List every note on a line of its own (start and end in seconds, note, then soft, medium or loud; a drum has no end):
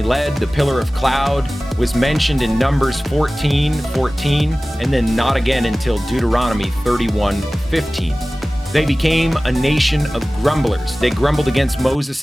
0.00 0.12 D2 medium
0.00 1.69 D3 medium
0.00 0.81 E3 medium
0.00 0.81 A3 medium
0.00 0.81 E4 medium
0.00 0.16 C#5 medium
0.00 0.16 E5 loud
0.00 closed hi-hat soft
0.00 tambourine soft
0.15 0.23 D2 loud
0.15 0.25 D4 medium
0.15 open hi-hat loud
0.15 tambourine medium
0.25 0.35 D2 loud
0.25 0.49 B4 medium
0.25 0.49 D5 loud
0.25 0.30 D6 medium
0.25 closed hi-hat medium
0.25 tambourine soft
0.37 0.45 D5 loud
0.37 kick loud
0.37 snare loud
0.37 closed hi-hat medium
0.37 ride medium
0.37 tambourine soft
0.48 0.57 D2 medium
0.48 0.56 E4 medium
0.48 closed hi-hat soft
0.48 tambourine soft
0.59 0.68 D2 loud
0.59 0.70 D4 loud
0.59 0.83 G4 medium
0.59 0.83 E5 loud
0.59 0.83 E5 medium
0.59 open hi-hat loud
0.59 tambourine medium
0.70 0.79 D2 medium
0.70 0.75 A5 medium
0.70 closed hi-hat medium
0.70 tambourine soft
0.82 1.71 G3 medium
0.82 0.89 B3 loud
0.82 2.59 B3 medium
0.82 1.71 G4 medium
0.82 kick loud
0.82 closed hi-hat medium
0.82 ride medium
0.82 tambourine medium
0.93 1.02 G1 medium
0.93 1.17 D5 medium
0.93 1.17 F#5 medium
0.93 closed hi-hat soft
1.04 1.13 G1 loud
1.04 1.15 B3 medium
1.04 open hi-hat loud
1.04 tambourine medium
1.15 1.24 G1 medium
1.15 1.20 B5 medium
1.15 closed hi-hat medium
1.15 tambourine soft
1.26 1.34 B4 loud
1.26 1.50 D5 medium
1.26 1.50 F#5 loud
1.26 kick loud
1.26 snare loud
1.26 closed hi-hat medium
1.26 ride medium
1.26 tambourine medium
1.38 1.47 G1 medium
1.38 1.45 D4 medium
1.38 closed hi-hat soft
1.49 1.58 G2 loud
1.49 1.60 B3 loud
1.49 open hi-hat loud
1.49 tambourine loud
1.60 1.69 G1 medium
1.60 1.84 C#5 medium
1.60 1.84 E5 loud
1.60 1.65 G5 medium
1.60 closed hi-hat medium
1.60 tambourine soft
1.71 2.60 E3 medium
1.71 2.60 F#3 medium
1.71 1.79 B3 loud
1.71 2.60 F#4 medium
1.71 kick loud
1.71 closed hi-hat medium
1.71 ride medium
1.71 tambourine medium
1.82 1.91 E1 medium
1.82 snare soft
1.82 closed hi-hat soft
1.82 tambourine soft
1.93 2.03 E1 loud
1.93 2.05 B3 medium
1.93 2.09 C#5 medium
1.93 2.09 E5 medium
1.93 2.10 E5 medium
1.93 open hi-hat loud
1.93 tambourine loud
2.05 2.14 E1 medium
2.05 2.10 B5 medium
2.05 closed hi-hat medium
2.05 tambourine soft
2.16 2.24 B4 loud
2.16 2.32 E5 medium
2.16 2.32 G5 medium
2.16 2.32 G5 loud
2.16 kick loud
2.16 snare loud
2.16 closed hi-hat medium
2.16 ride medium
2.16 tambourine medium
2.27 2.36 E1 medium
2.27 2.35 E4 medium
2.27 closed hi-hat soft
2.27 tambourine soft
2.38 2.47 E1 loud
2.38 2.49 B3 loud
2.38 2.62 C#5 medium
2.38 2.62 A5 loud
2.38 open hi-hat loud
2.38 tambourine loud
2.50 2.58 E1 medium
2.50 2.54 F#5 medium
2.50 closed hi-hat medium
2.50 tambourine soft
2.61 3.49 C#3 medium
2.61 3.50 E3 medium
2.61 3.50 A3 medium
2.61 2.69 C#4 loud
2.61 3.50 E4 medium
2.61 kick loud
2.61 closed hi-hat medium
2.61 ride medium
2.61 tambourine medium
2.72 2.81 A1 medium
2.72 2.96 E5 medium
2.72 2.96 G5 loud
2.72 2.96 G5 medium
2.72 closed hi-hat soft
2.83 2.92 A1 loud
2.83 2.94 C#4 medium
2.83 open hi-hat loud
2.83 tambourine medium
2.94 3.03 A1 medium
2.94 2.99 C#6 medium
2.94 closed hi-hat medium
2.94 tambourine soft
3.05 3.21 A4 medium
3.05 3.13 C#5 loud
3.05 3.21 F#5 medium
3.05 kick loud
3.05 snare loud
3.05 closed hi-hat medium
3.05 ride medium
3.05 tambourine medium
3.17 3.26 A1 medium
3.17 3.25 E4 medium
3.17 closed hi-hat soft
3.28 3.37 A2 loud
3.28 3.39 C#4 loud
3.28 3.44 E5 medium
3.28 3.44 G5 medium
3.28 open hi-hat loud
3.28 tambourine medium
3.39 3.48 A1 medium
3.39 3.44 A5 medium
3.39 closed hi-hat medium
3.39 tambourine soft
3.50 4.39 C#3 medium
3.50 4.39 F#3 medium
3.50 3.58 B3 loud
3.50 4.39 B3 medium
3.50 4.39 F#4 medium
3.50 3.74 A4 medium
3.50 3.74 F#5 loud
3.50 kick loud
3.50 closed hi-hat medium
3.50 ride medium
3.50 tambourine medium
3.62 3.70 B1 medium
3.62 closed hi-hat soft
3.62 tambourine soft
3.73 3.82 B1 loud
3.73 3.84 B3 medium
3.73 open hi-hat loud
3.73 tambourine loud
3.84 3.93 B1 loud
3.84 4.08 C#5 medium
3.84 4.08 E5 loud
3.84 3.89 B5 medium
3.84 closed hi-hat medium
3.84 tambourine soft
3.95 4.03 B4 loud
3.95 kick loud
3.95 snare loud
3.95 closed hi-hat medium
3.95 ride medium
3.95 tambourine medium
4.06 4.15 B1 medium
4.06 4.14 C#4 medium
4.06 closed hi-hat soft
4.06 tambourine soft
4.17 4.26 B1 loud
4.17 4.28 B3 loud
4.17 4.41 D5 medium
4.17 4.41 F#5 loud
4.17 open hi-hat loud
4.17 tambourine loud
4.28 4.38 B1 medium
4.28 4.33 F#5 medium
4.28 closed hi-hat soft
4.28 tambourine soft
4.40 5.29 D3 medium
4.40 6.17 E3 medium
4.40 6.17 A3 medium
4.40 4.48 D4 loud
4.40 6.17 E4 medium
4.40 kick loud
4.40 closed hi-hat medium
4.40 ride medium
4.40 tambourine medium
4.51 4.60 D2 medium
4.51 4.75 E5 medium
4.51 4.75 G5 medium
4.51 4.75 G5 loud
4.51 closed hi-hat soft
4.62 4.71 D2 loud
4.62 4.73 D4 medium
4.62 open hi-hat loud
4.62 tambourine medium
4.73 4.82 D2 medium
4.73 4.78 D6 medium
4.73 closed hi-hat medium
4.73 tambourine soft
4.85 4.92 D5 loud
4.85 5.08 E5 medium
4.85 5.08 G5 loud
4.85 kick loud
4.85 snare loud
4.85 closed hi-hat medium
4.85 ride medium
4.85 tambourine medium
4.96 5.05 D2 medium
4.96 5.04 E4 medium
4.96 closed hi-hat soft
5.07 5.16 D1 loud
5.07 5.18 D4 loud
5.07 open hi-hat loud
5.07 tambourine loud
5.18 5.27 D2 loud
5.18 5.42 A4 medium
5.18 5.42 F#5 loud
5.18 5.23 A5 medium
5.18 closed hi-hat medium
5.18 tambourine soft
5.29 6.18 C#3 medium
5.29 5.37 C#4 loud
5.29 kick loud
5.29 closed hi-hat medium
5.29 ride medium
5.29 tambourine medium
5.41 5.50 A1 medium
5.41 snare soft
5.41 closed hi-hat soft
5.41 tambourine soft
5.52 5.61 A1 loud
5.52 5.63 C#4 medium
5.52 5.68 A4 medium
5.52 5.68 F#5 medium
5.52 open hi-hat loud
5.52 tambourine loud
5.63 5.72 A1 loud
5.63 5.68 C#6 medium
5.63 closed hi-hat medium
5.63 tambourine soft
5.74 5.82 C#5 loud
5.74 5.90 C#5 medium
5.74 5.90 A5 medium
5.74 kick loud
5.74 snare loud
5.74 closed hi-hat medium
5.74 ride medium
5.74 tambourine medium
5.86 5.94 A1 medium
5.86 5.93 E4 medium
5.86 closed hi-hat soft
5.86 tambourine soft
5.97 6.06 A1 loud
5.97 6.07 C#4 loud
5.97 6.20 G5 medium
5.97 6.20 B5 medium
5.97 6.20 B5 loud
5.97 open hi-hat loud
5.97 tambourine medium
6.08 6.17 A1 medium
6.08 6.12 A5 medium
6.08 closed hi-hat medium
6.08 tambourine soft
6.18 7.97 D3 medium
6.18 7.08 G3 medium
6.18 6.27 B3 loud
6.18 7.08 B3 medium
6.18 7.08 G4 medium
6.18 kick loud
6.18 closed hi-hat medium
6.18 ride medium
6.18 tambourine medium
6.30 6.39 G1 medium
6.30 6.54 B5 medium
6.30 6.54 D6 medium
6.30 closed hi-hat soft
6.41 6.50 G1 loud
6.41 6.52 B3 medium
6.41 open hi-hat loud
6.41 tambourine medium
6.52 6.62 G1 medium
6.52 6.57 B5 medium
6.52 closed hi-hat medium
6.52 tambourine soft
6.64 6.72 B4 loud
6.64 6.80 A5 medium
6.64 6.80 C#6 medium
6.64 kick loud
6.64 snare loud
6.64 closed hi-hat medium
6.64 ride medium
6.64 tambourine medium
6.75 6.84 G1 medium
6.75 6.83 D4 medium
6.75 closed hi-hat soft
6.86 6.95 G1 loud
6.86 6.97 B3 loud
6.86 7.02 A5 medium
6.86 7.02 C#6 medium
6.86 open hi-hat loud
6.86 tambourine medium
6.97 7.06 G1 medium
6.97 7.02 G5 medium
6.97 closed hi-hat medium
6.97 tambourine soft
7.09 7.97 E3 medium
7.09 7.97 A3 medium
7.09 7.16 D4 loud
7.09 7.97 E4 medium
7.09 7.32 C#5 medium
7.09 7.32 E5 loud
7.09 kick loud
7.09 closed hi-hat medium
7.09 ride medium
7.09 tambourine medium
7.20 7.29 D2 medium
7.20 closed hi-hat soft
7.20 tambourine soft
7.31 7.40 D2 loud
7.31 7.42 D4 medium
7.31 open hi-hat loud
7.31 tambourine loud
7.42 7.51 D2 medium
7.42 7.66 B4 medium
7.42 7.66 D5 loud
7.42 7.47 D6 medium
7.42 closed hi-hat medium
7.42 tambourine soft
7.53 7.61 D5 loud
7.53 kick loud
7.53 snare loud
7.53 closed hi-hat medium
7.53 ride medium
7.53 tambourine medium
7.65 7.74 D2 medium
7.65 7.72 E4 medium
7.65 closed hi-hat soft
7.65 tambourine soft
7.76 7.85 D2 loud
7.76 7.87 D4 loud
7.76 7.99 G4 medium
7.76 7.99 E5 medium
7.76 7.99 E5 loud
7.76 open hi-hat loud
7.76 tambourine medium
7.87 7.96 D2 medium
7.87 7.92 A5 medium
7.87 closed hi-hat medium
7.87 tambourine soft
7.98 8.87 D3 medium
7.98 8.87 G3 medium
7.98 9.76 B3 medium
7.98 8.06 B3 loud
7.98 8.87 G4 medium
7.98 kick loud
7.98 closed hi-hat medium
7.98 ride medium
7.98 tambourine medium
8.09 8.18 G1 medium
8.09 8.33 D5 medium
8.09 8.33 F#5 medium
8.09 8.33 F#5 loud
8.09 closed hi-hat soft
8.21 8.30 G1 loud
8.21 8.31 B3 medium
8.21 open hi-hat loud
8.21 tambourine loud
8.32 8.41 G1 medium
8.32 8.36 B5 medium
8.32 closed hi-hat medium
8.32 tambourine soft
8.43 8.51 B4 loud
8.43 8.67 D5 medium
8.43 8.67 F#5 loud
8.43 kick loud
8.43 snare loud
8.43 closed hi-hat soft
8.43 ride medium
8.43 tambourine medium
8.54 8.63 G1 medium
8.54 8.62 D4 medium
8.54 closed hi-hat soft
8.65 8.74 G2 loud
8.65 8.76 B3 loud
8.65 open hi-hat loud
8.65 tambourine medium
8.76 8.85 G1 medium
8.76 9.00 C#5 medium
8.76 9.00 E5 loud
8.76 8.81 G5 medium
8.76 closed hi-hat medium
8.76 tambourine soft
8.88 10.65 E3 medium
8.88 9.77 F#3 medium
8.88 8.95 B3 loud
8.88 9.77 F#4 medium
8.88 kick loud
8.88 closed hi-hat medium
8.88 ride medium
8.88 tambourine soft
8.99 9.08 E1 medium
8.99 snare soft
8.99 closed hi-hat soft
8.99 tambourine soft
9.10 9.19 E1 loud
9.10 9.21 B3 medium
9.10 9.26 C#5 medium
9.10 9.26 E5 medium
9.10 open hi-hat loud
9.10 tambourine medium
9.21 9.30 E1 loud
9.21 9.26 B5 medium
9.21 closed hi-hat medium
9.21 tambourine soft
9.32 9.40 B4 loud
9.32 9.48 E5 medium
9.32 9.48 G5 medium
9.32 9.48 G5 loud
9.32 kick loud
9.32 snare loud
9.32 closed hi-hat medium
9.32 ride medium
9.32 tambourine medium
9.44 9.53 E1 medium
9.44 9.51 E4 medium
9.44 closed hi-hat soft
9.44 tambourine soft
9.55 9.64 E1 loud
9.55 9.66 B3 loud
9.55 9.79 C#5 medium
9.55 9.79 A5 loud
9.55 open hi-hat loud
9.55 tambourine medium
9.66 9.75 E1 medium
9.66 9.71 F#5 medium
9.66 closed hi-hat medium
9.66 tambourine soft
9.77 10.66 C#3 medium
9.77 10.66 A3 medium
9.77 9.85 C#4 loud
9.77 10.66 E4 medium
9.77 kick loud
9.77 closed hi-hat medium
9.77 ride medium
9.77 tambourine medium
9.89 9.97 A1 medium
9.89 10.12 E5 medium
9.89 10.12 G5 medium
9.89 10.12 G5 loud
9.89 closed hi-hat soft
10.00 10.09 A1 loud
10.00 10.10 C#4 medium
10.00 open hi-hat loud
10.00 tambourine medium
10.11 10.20 A1 medium
10.11 10.16 C#6 medium
10.11 closed hi-hat medium
10.11 tambourine soft
10.22 10.38 A4 medium
10.22 10.30 C#5 loud
10.22 10.38 F#5 medium
10.22 kick loud
10.22 snare loud
10.22 closed hi-hat medium
10.22 ride medium
10.22 tambourine medium
10.33 10.42 A1 medium
10.33 10.41 E4 medium
10.33 closed hi-hat soft
10.44 10.53 A2 loud
10.44 10.55 C#4 loud
10.44 10.60 E5 medium
10.44 10.60 G5 medium
10.44 open hi-hat loud
10.44 tambourine medium
10.56 10.64 A1 medium
10.56 10.60 A5 medium
10.56 closed hi-hat medium
10.56 tambourine soft
10.67 11.56 C#3 medium
10.67 11.56 F#3 medium
10.67 11.56 B3 medium
10.67 10.75 B3 loud
10.67 11.56 F#4 medium
10.67 10.91 A4 medium
10.67 10.90 F#5 loud
10.67 10.91 F#5 loud
10.67 kick loud
10.67 closed hi-hat medium
10.67 ride medium
10.67 tambourine medium
10.78 10.87 B1 medium
10.78 closed hi-hat soft
10.78 tambourine soft
10.89 10.98 B1 loud
10.89 11.00 B3 medium
10.89 open hi-hat loud
10.89 tambourine medium
11.00 11.09 B1 medium
11.00 11.24 C#5 medium
11.00 11.24 E5 loud
11.00 11.05 B5 medium
11.00 closed hi-hat medium
11.00 tambourine soft
11.12 11.19 B4 loud
11.12 kick loud
11.12 snare loud
11.12 closed hi-hat medium
11.12 ride medium
11.12 tambourine medium
11.23 11.32 B1 medium
11.23 11.31 C#4 medium
11.23 closed hi-hat soft
11.23 tambourine soft
11.34 11.43 B1 loud
11.34 11.45 B3 loud
11.34 11.58 D5 medium
11.34 11.58 F#5 loud
11.34 open hi-hat loud
11.34 tambourine medium
11.45 11.54 B1 medium
11.45 11.50 F#5 medium
11.45 closed hi-hat medium
11.45 tambourine soft
11.56 11.95 D3 medium
11.56 11.95 E3 medium
11.56 11.95 A3 medium
11.56 11.64 D4 loud
11.56 11.95 E4 medium
11.56 kick loud
11.56 closed hi-hat medium
11.56 ride medium
11.56 tambourine soft
11.68 11.76 D2 medium
11.68 11.91 E5 medium
11.68 11.91 G5 medium
11.68 11.91 G5 loud
11.68 closed hi-hat soft
11.79 11.88 D2 loud
11.79 11.90 D4 medium
11.79 open hi-hat loud
11.79 tambourine medium
11.90 11.95 D2 medium
11.90 11.95 D6 medium
11.90 closed hi-hat medium
11.90 tambourine soft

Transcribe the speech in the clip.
led. The pillar of cloud was mentioned in Numbers 14 14, and then not again until Deuteronomy 31 15. They became a nation of grumblers. They grumbled against Moses